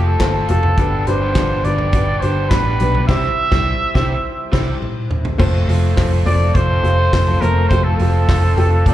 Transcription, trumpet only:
0.07 0.50 A4 medium
0.51 1.08 A4 medium
1.07 1.66 C5 medium
1.64 2.22 D5 loud
2.20 2.50 C5 medium
2.49 3.07 B4 loud
3.08 4.77 E5 loud
6.26 6.57 D5 loud
6.55 7.42 C5 loud
7.41 7.68 A#4 medium
7.69 7.85 C5 loud
7.84 7.97 A4 medium
7.97 8.94 A4 medium

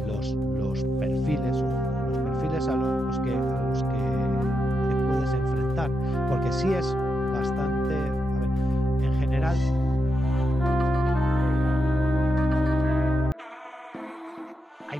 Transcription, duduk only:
1.15 2.26 A#3 medium
2.25 3.36 C4 medium
3.34 4.46 A#3 medium
4.44 5.86 G4 loud
6.12 6.70 F4 medium
6.68 8.36 G4 loud
10.59 11.12 F4 loud
11.15 13.32 D#4 loud

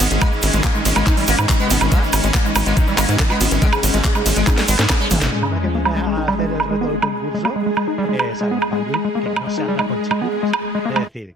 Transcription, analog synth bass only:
0.00 0.08 G#1 loud
0.11 0.18 G#1 medium
0.43 0.50 G#1 loud
0.53 0.61 G#1 medium
0.85 0.93 G#1 loud
0.96 1.03 G#1 medium
1.28 1.35 G#1 loud
1.39 1.46 G#2 medium
1.70 1.78 G#1 medium
1.81 1.89 G#1 medium
2.13 2.21 G#1 loud
2.24 2.31 G#1 medium
2.56 2.63 G#1 loud
2.66 2.74 G#1 medium
2.98 3.06 G#1 loud
3.09 3.16 G#2 medium
3.41 3.48 G#1 medium
3.51 3.59 G#1 medium
3.83 3.91 G#1 loud
3.94 4.01 G#1 medium
4.26 4.33 G#1 medium
4.36 4.44 G#1 medium
4.68 4.76 G#1 medium
4.79 4.86 G#2 medium
5.11 5.18 G#1 medium
5.21 5.29 G#1 medium

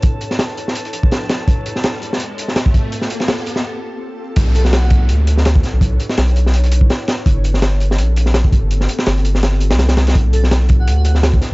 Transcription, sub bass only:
4.37 5.11 B1 loud
5.09 5.62 D2 medium
5.73 5.98 B1 medium
6.18 6.89 B1 loud
7.26 8.00 G1 medium
7.98 8.51 A#1 medium
8.62 8.87 G1 medium
9.06 9.72 G1 loud
9.71 10.14 C2 medium
10.15 10.89 B1 medium
10.87 11.40 D2 medium

